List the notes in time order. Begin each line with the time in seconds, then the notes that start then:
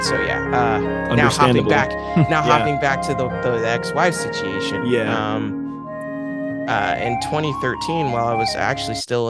Already playing: F3 G#3 D#4 F4 G#4 D#5 F5 G#5 D#6
0.04 C#2 A#4 C#5 G5 C#6
0.09 A#5
0.26 G#2
0.45 F3 G#4
0.65 G#3
0.82 D#4 A#4 C#5 D#5 A#5
0.87 G5
1.05 F4
1.25 D#4
1.45 F4
1.63 D#4 G#4 C#5 D#5 G#5
1.68 F5
1.87 F4
2.07 D#4 F5
2.27 F4
2.47 D#4
2.67 G#3
2.85 F3 G4 C5 D#5 G5
3.09 G#2
3.27 D#1 D#2 G4 G5
3.31 A#4 C5 D#5
3.53 A#2
3.74 F#3
3.96 G#3
4.14 C#4 G#4 C#5 G#5
4.19 F5
4.39 F4
4.60 C#4
4.81 G#3
5.02 C#4
5.23 G#3
5.44 C#4
5.65 F4
5.85 C#4 D#5
6.07 G#3
6.28 F#3
6.49 A#2
6.67 C#2 F5
6.96 G#2
7.05 G5
7.20 D#4 G#5
7.35 A#5
7.44 C6
7.50 F4 C#6
7.63 C6
7.75 D#4 A#5
7.88 G#5
8.04 G#3
8.09 F5
8.29 C#2 G5
8.48 D#5
8.55 G#2
8.67 F5
8.82 D#4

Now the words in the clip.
so yeah, uh now hopping back now yeah. hopping back to the the ex-wife situation. Yeah. Um uh in 2013 while I was actually still